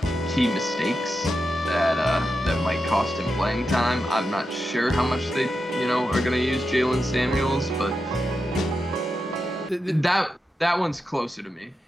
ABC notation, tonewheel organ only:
X:1
M:12/8
L:1/8
Q:3/8=49
K:Emix
V:1 name="Tonewheel organ" clef=bass
[F,G,DE]12 | [E,F,G,D]12 |]